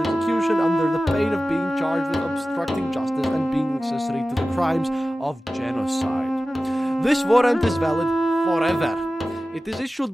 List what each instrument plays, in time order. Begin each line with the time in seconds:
0.05 duduk E4, frame drum
1.07 duduk C#4, frame drum
2.14 frame drum
2.68 duduk C#4, frame drum
2.80 duduk C4
3.24 frame drum
3.79 duduk A#3
4.35 duduk C4, frame drum
5.45 duduk C4, frame drum
6.01 frame drum
6.46 duduk C#4
6.54 duduk C4, frame drum
7.08 duduk C#4
7.56 duduk F4
7.63 duduk E4, frame drum
8.69 frame drum
9.20 frame drum
9.73 frame drum